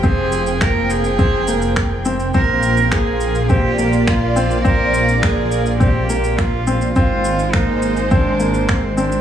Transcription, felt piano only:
X:1
M:4/4
L:1/8
Q:1/4=104
K:Bbmix
V:1 name="Felt piano"
C2 B,2 C B,2 C | C2 B,2 C B,2 C | C2 B,2 C B,2 C | C2 B,2 C B,2 C |]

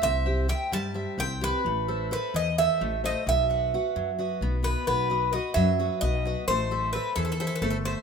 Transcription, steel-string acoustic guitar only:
X:1
M:7/8
L:1/8
Q:1/4=130
K:Bphr
V:1 name="Steel-string acoustic guitar"
C [Gce] [Gce] G, [Gce] C [Gce] | A, [Ace] [Ace] E, [Ace] A, [Ace] | B, [FBf] [FBf] F, [FB^d] B, [FBd] | B, [FB^d] [FBd] F, [FBd] B, [FBd] |
A, [Ace] [Ace] E, [Ace] A, [Ace] |]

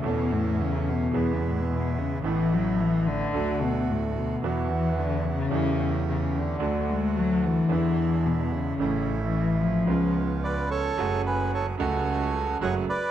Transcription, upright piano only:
X:1
M:4/4
L:1/8
Q:1/4=110
K:A
V:1 name="Upright piano" clef=bass
[E,,E,A,CA]4 [E,,E,G,B,G]4 | [A,,,A,,E,A,B,A]4 [D,,D,F,A,F]4 | [E,,E,F,B,F]4 [E,,C,E,=G,A,E]4 | [D,,D,F,A,F]4 [E,,D,E,G,B,E]4 |
[A,,,A,,C,E,A,E]4 [C,,C,G,B,^E]4 | [K:F#m] [F,,C,F,G,A,F]3 [C,,C,F,A,F]3 [F,,C,F,G,A,F] z |]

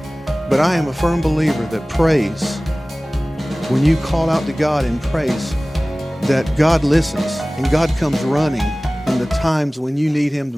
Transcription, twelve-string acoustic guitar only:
X:1
M:4/4
L:1/16
Q:1/4=126
K:C#mix
V:1 name="Twelve-string acoustic guitar" clef=bass
[C,E,G,C]2 [C,E,G,C]4 [C,E,G,C]3 [C,E,G,C]4 [C,E,G,C]3 | [C,E,G,C]2 [C,E,G,C]4 [C,E,G,C]3 [C,E,G,C]4 [C,E,G,C]3 | [C,E,G,C]3 [E,G,C]3 [C,E,G,C]4 [C,E,G,C]2 [C,E,G,C]3 [E,G,C] | [F,,C,=E,A,C]3 [E,A,C]3 [C,E,A,C]4 [C,E,A,C]2 [C,E,A,C]3 [E,A,C] |
[K:B] z16 |]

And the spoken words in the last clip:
But I am a firm believer that praise, when you call out to God in praise, that God listens and God comes running in the times when you need Him the